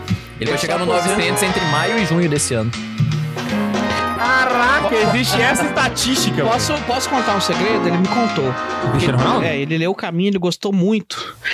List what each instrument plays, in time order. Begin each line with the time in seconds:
0.08 upright bass A#1, kick, ride
0.46 upright bass A1, trombone section F3 A3 D4, trumpet section A#3 F4 A4 D5, kick, hi-hat pedal, ride
0.70 trombone section E4, ride
0.76 trumpet section C4 F4 A4 E5
0.84 upright bass G1, trombone section B3 D4 F4, kick
0.89 trumpet section D4 G#4 B4 F5
1.07 saxophone section G3 B3 F4 G#4
1.21 upright bass B1, trombone section D3 F3 G#3, kick, hi-hat pedal, ride
1.27 trumpet section F4 B4 D5 G#5
1.46 trombone section D#3 F#3 A#3, kick, crash
1.51 trumpet section F#4 C5 D#5 A#5
1.60 upright bass C2
1.84 saxophone section F#3 C4 D#4 A#4
1.98 upright bass D#2, kick, hi-hat pedal, ride
2.22 ride
2.35 upright bass F2, kick, ride
2.73 upright bass A2, kick, hi-hat pedal, ride
2.98 ride
3.11 upright bass A#2, kick, ride
3.36 snare
3.48 upright bass G#2, trombone section F3 G#3 C#4, saxophone section A#3 C#4 G#4 C5, kick, hi-hat pedal, ride
3.53 trumpet section G#3 C4 F4 C#5
3.74 trombone section F3 G#3 D#4, snare, ride
3.78 trumpet section C#4 G#4 C5 D#5
3.87 upright bass F2, saxophone section A#3 C#4 G#4 C5
4.13 trombone section G#3 C#4 F4, trumpet section C#4 G#4 C5 F5
4.25 upright bass D#2, kick, hi-hat pedal, ride
4.38 upright bass C#2, snare
4.46 trombone section G#3 C#4 F4, saxophone section D4 F4, trumpet section E5, snare, ride
4.50 upright bass A#1, saxophone section G#3 C5, trumpet section C#4 G#4 C5 F5
4.62 upright bass D2, trombone section F3 G#3 D4, trumpet section C4 F4 G#4 D5, kick, ride
4.87 trumpet section C4 F4 G#4 D#5, trombone section D#4
5.00 upright bass C2, trombone section G#3 C4 F4, trumpet section D4 G#4 C5 F5, kick, hi-hat pedal, ride
5.24 trombone section B3 D4 G4, trumpet section F4 B4 D5 G5, ride
5.38 upright bass G1, high tom
5.51 high tom
5.63 saxophone section G3 D4 F4 B4, high tom
5.75 upright bass B1, snare, hi-hat pedal
6.00 kick, crash
6.14 upright bass C2, grand piano A#3 C4 D#4 F#4 C5, kick
6.35 trumpet section A4
6.40 trombone section D#3 F#3 A#3, trumpet section F#3 C4 D#4 A#4, muted upright bass stroke
6.52 upright bass D#2, trombone section D#3 F#3 C4, trumpet section A#3 D#4 F#4 C5, kick, hi-hat pedal, ride
6.75 trombone section D#3 F#3 A#3, trumpet section F#3 C4 D#4 A#4, ride
6.89 upright bass F2, trombone section D#3 A3 C4, trumpet section A3 D#4 F#4 C5, kick
7.03 snare
7.14 trombone section A3 C4 D#4, trumpet section C4 F#4 A4 D#5, snare, ride
7.28 upright bass F#2, kick, hi-hat pedal, ride
7.50 trombone section F3 G#3 C#4, trumpet section G#3 F4 C5 C#5, snare, ride
7.68 upright bass A#2, grand piano A#3 C#4 F4 G#4 C5
7.88 trombone section C#3 F3 A#3, trumpet section C#4 F4 A#4
7.92 trumpet section G#3
8.02 upright bass G#2, trombone section G#3 C#4 F4, trumpet section C#4 G#4 C5 F5, kick, hi-hat pedal, ride
8.29 ride
8.42 upright bass F2, trombone section A3 C4 D#4, trumpet section C4 F#4 A4 D5 D#5, kick
8.55 snare
8.68 snare
8.80 upright bass C2, grand piano A3 D#4 F4 F#4 A4, hi-hat pedal
8.93 mid tom
9.06 mid tom
9.18 upright bass A#1, trombone section A#2 F3 G#3 C#4, trumpet section G#3 C4 F4 C#5, grand piano A#3 C#4 F4 G#4 C5, kick, snare, crash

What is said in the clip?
Ele, ele vai chegar no aposenta- 900 entre maio e junho desse ano. Caraca, existe essa estatística. Posso, posso contar um segredo? Ele me contou. O Cristiano Ronaldo? É, ele leu o caminho, ele gostou muito.